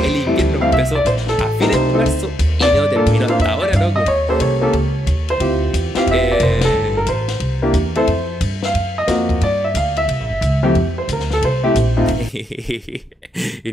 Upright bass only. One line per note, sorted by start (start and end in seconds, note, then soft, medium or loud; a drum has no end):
0.05 0.38 F2 medium
0.39 0.71 D2 medium
0.72 1.05 C2 medium
1.05 1.38 A#1 medium
1.38 1.71 A1 medium
1.72 2.05 C2 medium
2.06 2.38 D2 medium
2.39 2.72 D#2 medium
2.72 3.05 G2 medium
3.06 3.39 A2 medium
3.39 3.72 F2 medium
3.72 4.05 G2 medium
4.06 4.39 D#2 medium
4.39 4.72 C2 medium
4.73 5.05 C#2 medium
5.06 5.39 D#2 medium
5.40 5.72 D2 medium
5.74 5.94 E2 medium
5.95 muted upright bass stroke soft
6.07 6.39 E1 medium
6.40 6.73 F1 medium
6.74 7.06 G1 medium
7.06 7.39 A1 medium
7.40 7.73 C2 medium
7.73 8.06 E2 loud
8.07 8.40 F2 medium
8.41 8.73 G2 medium
8.74 9.07 F#2 medium
9.08 9.40 F2 medium
9.41 9.73 G2 medium
9.74 10.07 D2 medium
10.08 10.20 C2 medium
10.20 10.30 A#1 medium
10.30 10.41 G1 medium
10.41 10.74 C#2 medium
10.75 11.07 F2 medium
11.08 11.40 D2 medium
11.42 11.74 C2 medium
11.75 12.07 A#1 medium
12.08 12.29 A1 medium